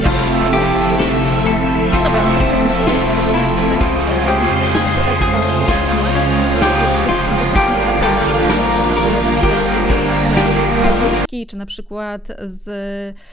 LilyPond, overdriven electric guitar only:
\new Staff \with { instrumentName = "Overdriven electric guitar" } { \time 4/4 \key f \major \tempo 4 = 64 <f c' e' a'>8 <c' e' a'>4. <f c' e' a'>4 <f c' e' a'>4 | <des f c' f' aes'>8 <c' f' aes'>4. <f c' f' aes'>4 <f c' f' aes'>4 | <g, d f bes d' g'>8 <f bes d' g'>4. <f bes d' g'>4 <f bes d' g'>4 | }